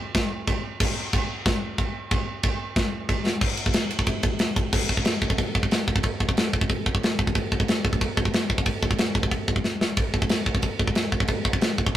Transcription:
0.15 kick, snare, china
0.47 kick, china
0.80 kick, crash, china
1.13 kick, china
1.46 kick, snare, china
1.78 kick, china
2.11 kick, china
2.43 kick, china
2.76 kick, snare, china
3.09 kick, china
3.26 snare
3.41 kick, crash
3.57 ride
3.66 kick
3.73 snare, ride
3.91 ride
3.99 kick
4.06 kick, ride
4.23 kick, ride
4.39 snare, ride
4.56 kick, ride
4.73 kick, crash
4.89 kick
4.97 kick
5.05 snare, crash
5.22 kick
5.30 kick
5.38 kick, crash
5.55 kick
5.63 kick
5.71 snare, crash
5.88 kick
5.96 kick
6.03 kick, crash
6.20 kick
6.29 kick
6.37 snare, crash
6.53 kick
6.61 kick
6.69 kick, crash
6.86 kick
6.95 kick
7.03 snare, crash
7.19 kick
7.27 kick
7.35 kick, crash
7.52 kick
7.60 kick
7.68 snare, crash
7.85 kick
7.93 kick
8.01 kick, crash
8.17 kick
8.25 kick
8.34 snare, crash
8.50 kick
8.58 kick
8.66 kick, crash
8.83 kick
8.91 kick
8.98 snare, crash
9.15 kick
9.23 kick
9.31 kick, crash
9.48 kick
9.56 kick
9.64 snare
9.81 snare
9.97 kick, crash
10.14 kick
10.22 kick
10.29 snare, crash
10.46 kick
10.55 kick
10.62 kick, crash
10.79 kick
10.88 kick
10.95 snare, crash
11.12 kick
11.20 kick
11.28 kick, crash
11.45 kick
11.53 kick
11.61 snare, crash
11.78 kick
11.86 kick

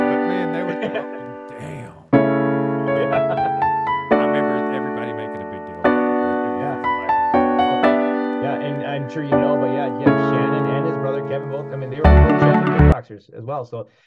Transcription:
Already playing: B3 D4 G4 D5
2.13 C#3 A3 C#4 E4 C#5
2.88 C#5
3.12 E5
3.37 G5
3.62 A5
3.87 B5
4.11 A3 D4 F#4 D5
5.84 B3 D4 F#4 D5
6.84 B5
7.09 A5
7.34 B3 D4 F#4 C#5 G5
7.59 F#5
7.83 B3 D4 G4 D5 E5
9.32 B3 D4 G4 D5
10.06 C#3 A3 C#4 E4 C#5
12.04 D2 D3 F#3 A3 D4 F#4 D5
12.17 A3
12.30 D4
12.42 D3
12.54 A3
12.67 D4
12.79 D2 F#3

